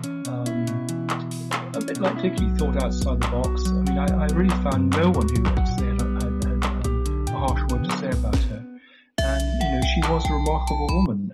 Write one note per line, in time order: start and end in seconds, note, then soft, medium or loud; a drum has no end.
0.00 0.24 E3 medium
0.00 1.10 C#4 medium
0.00 closed hi-hat medium
0.25 0.66 B2 medium
0.25 closed hi-hat medium
0.46 1.53 E4 medium
0.46 closed hi-hat medium
0.67 1.74 B2 loud
0.67 closed hi-hat medium
0.89 1.95 E3 medium
0.89 closed hi-hat medium
1.10 clap medium
1.10 closed hi-hat medium
1.31 open hi-hat medium
1.53 clap loud
1.53 closed hi-hat medium
1.74 2.38 C#4 medium
1.74 closed hi-hat medium
1.81 closed hi-hat medium
1.88 closed hi-hat medium
1.95 2.38 B2 medium
1.95 closed hi-hat medium
2.06 cross-stick medium
2.06 clap medium
2.16 2.38 E4 medium
2.38 2.82 B1 loud
2.38 3.44 F#3 loud
2.38 closed hi-hat medium
2.59 3.65 B3 medium
2.59 closed hi-hat medium
2.80 2.92 A1 loud
2.80 closed hi-hat medium
2.91 3.01 B1 loud
3.01 3.42 B1 loud
3.01 closed hi-hat medium
3.23 clap loud
3.23 closed hi-hat medium
3.44 4.05 B1 loud
3.44 4.50 F#4 medium
3.44 closed hi-hat medium
3.65 4.07 F#3 medium
3.65 closed hi-hat medium
3.87 4.93 F#5 medium
3.87 closed hi-hat medium
4.08 4.69 B1 loud
4.08 5.14 F#3 medium
4.08 closed hi-hat medium
4.29 5.36 B3 medium
4.29 closed hi-hat medium
4.50 clap medium
4.50 closed hi-hat medium
4.72 5.12 F#2 loud
4.72 closed hi-hat medium
4.93 clap loud
4.93 closed hi-hat medium
5.14 5.35 D2 loud
5.14 5.78 F#4 medium
5.14 closed hi-hat soft
5.21 closed hi-hat medium
5.28 closed hi-hat medium
5.35 5.69 B1 loud
5.35 5.78 F#3 medium
5.35 closed hi-hat medium
5.46 kick medium
5.46 cross-stick medium
5.46 clap medium
5.57 5.78 F#5 loud
5.57 kick loud
5.67 5.77 B2 loud
5.78 6.22 B1 loud
5.78 6.84 G3 loud
5.78 closed hi-hat medium
5.99 7.06 B3 medium
5.99 closed hi-hat medium
6.21 6.41 C#2 loud
6.21 closed hi-hat medium
6.42 6.83 B1 loud
6.42 closed hi-hat medium
6.63 clap loud
6.63 closed hi-hat medium
6.84 7.28 B1 loud
6.84 7.91 G4 medium
6.84 closed hi-hat medium
7.06 8.12 D3 medium
7.06 closed hi-hat medium
7.27 7.39 B2 loud
7.27 8.33 G5 medium
7.27 closed hi-hat medium
7.38 7.48 B1 loud
7.48 7.82 B1 loud
7.48 closed hi-hat medium
7.69 8.76 B3 medium
7.69 closed hi-hat medium
7.80 8.10 F#3 loud
7.91 clap medium
7.91 closed hi-hat medium
8.12 8.32 B1 loud
8.12 open hi-hat medium
8.33 kick loud
8.33 snare loud
9.18 9.62 B1 loud
9.18 9.58 E5 loud
9.18 closed hi-hat medium
9.18 crash loud
9.40 closed hi-hat medium
9.61 9.73 A1 loud
9.61 9.78 F#5 medium
9.61 closed hi-hat medium
9.72 9.82 B1 loud
9.82 10.23 B1 loud
9.82 10.00 G5 medium
9.82 closed hi-hat medium
10.03 10.21 A5 medium
10.03 clap loud
10.03 closed hi-hat medium
10.25 10.86 B1 loud
10.25 10.65 G5 medium
10.25 closed hi-hat medium
10.46 closed hi-hat medium
10.67 10.85 A5 medium
10.67 closed hi-hat medium
10.89 11.06 B1 loud
10.89 11.06 B5 loud
10.89 closed hi-hat medium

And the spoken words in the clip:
um, a bit like Dickey, thought outside the box. I mean, I, I really found no one who, as had, had, had um, a harsh word to say about her. And, you know, she was a remarkable woman.